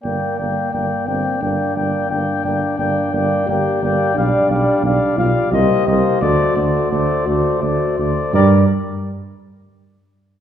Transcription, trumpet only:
\new Staff \with { instrumentName = "Trumpet" } { \time 3/4 \key g \minor \tempo 4 = 87 g''8 g''8 g''8 g''8 g''8 g''8 | g''8 g''8 g''8 g''8 g''8 g''8 | f''8 f''8 f''8 f''8 ees''8 ees''8 | d''8 d''8 d''8 d''8 d''8 d''8 |
d''8 r2 r8 | }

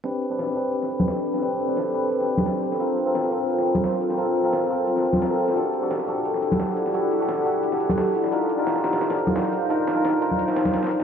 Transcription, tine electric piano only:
\new Staff \with { instrumentName = "Tine electric piano" } { \time 4/4 \key a \minor \tempo 4 = 174 <c' d' g' b'>8. <c' d' g' b'>8. <c' d' g' b'>16 r2 r16 | <c' d' g' b'>8. <c' d' g' b'>8. <c' d' g' b'>16 r2 r16 | <c' f' a' bes'>8. <c' f' a' bes'>8. <c' f' a' bes'>16 r2 r16 | <c' f' a' bes'>8. <c' f' a' bes'>8. <c' f' a' bes'>16 r4. <c' f' a' bes'>8. |
<d' fis' g' a'>8. <d' fis' g' a'>8. <d' fis' g' a'>16 r2 r16 | <d' fis' g' a'>8. <d' fis' g' a'>8. <d' fis' g' a'>16 r2 r16 | <d' ees' f' bes'>8. <d' ees' f' bes'>8. <d' ees' f' bes'>16 r2 r16 | <d' ees' f' bes'>8. <d' ees' f' bes'>8. <d' ees' f' bes'>16 r2 r16 | }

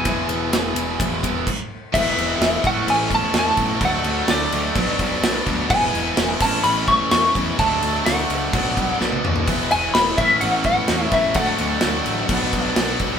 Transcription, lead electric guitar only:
\new Staff \with { instrumentName = "Lead electric guitar" } { \time 4/4 \key a \major \tempo 4 = 127 gis''2. r4 | e''4. fis''8 gis''8 a''8 a''4 | fis''4 d''2 r4 | gis''4. a''8 b''8 cis'''8 cis'''4 |
a''4 fis''2 r4 | r8 gis''8 b''8 e''8 fis''8 fis''4 e''8 | fis''2. r4 | }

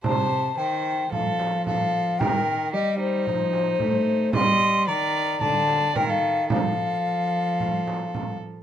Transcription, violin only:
\new Staff \with { instrumentName = "Violin" } { \time 4/4 \key f \mixolydian \tempo 4 = 111 c''4 c''4 a'4 a'4 | bes'4 g'8 ees'2~ ees'8 | ees''4 d''4 d''4 bes'16 a'8. | a'2.~ a'8 r8 | }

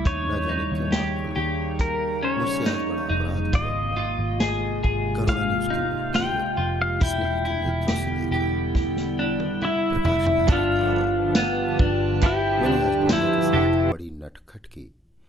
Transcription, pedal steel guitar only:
\new Staff \with { instrumentName = "Pedal steel guitar" } { \time 4/4 \key g \mixolydian \tempo 4 = 69 des''2 bes'8 des''4 r8 | ees''4. r8 f''4 g''8. f''16 | g''2. e'4 | f'2 g'4 e'4 | }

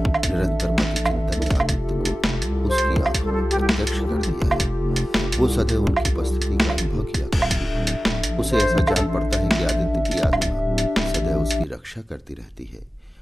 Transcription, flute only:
\new Staff \with { instrumentName = "Flute" } { \time 4/4 \key d \minor \tempo 4 = 165 r1 | r2. r16 c''8 r16 | r8. a'16 a'16 r16 g'16 g'16 r2 | r1 |
r1 | r2. r16 c''8 r16 | r16 a'16 a'16 r2. r16 | r1 | }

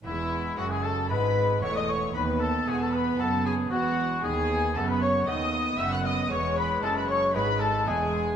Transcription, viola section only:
\new Staff \with { instrumentName = "Viola section" } { \time 4/4 \key e \major \tempo 4 = 115 gis2 gis4 a4 | b2. b4 | b4 b4 b2 | gis2 gis4 gis4 | }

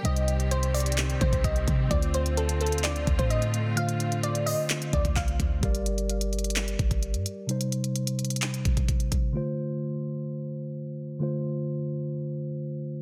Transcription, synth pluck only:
\new Staff \with { instrumentName = "Synth pluck" } { \time 4/4 \key d \phrygian \tempo 4 = 129 ees''4 c''8 d''4 c''8 ees''4 | d''8 c''8 a'8 a'8 d''8. c''16 ees''8 r8 | f''4 d''8 ees''4 d''8 f''8 r8 | r1 |
r1 | r1 | r1 | }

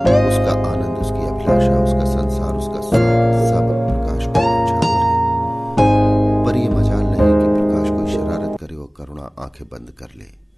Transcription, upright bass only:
\new Staff \with { instrumentName = "Upright bass" } { \clef bass \time 6/8 \key bes \minor \tempo 4. = 42 aes,,4 aes,,8 c,4. | bes,,4 bes,,8 f,4. | aes,,4 aes,,8 ees,4. | }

